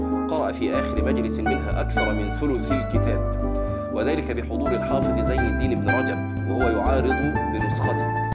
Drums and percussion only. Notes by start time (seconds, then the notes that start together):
5.02 high conga
5.27 high conga
5.39 low conga
5.63 low conga
5.76 high conga
5.87 low conga
6.37 low conga
6.99 high conga
7.23 high conga
7.35 low conga
7.59 low conga
7.72 high conga
7.83 low conga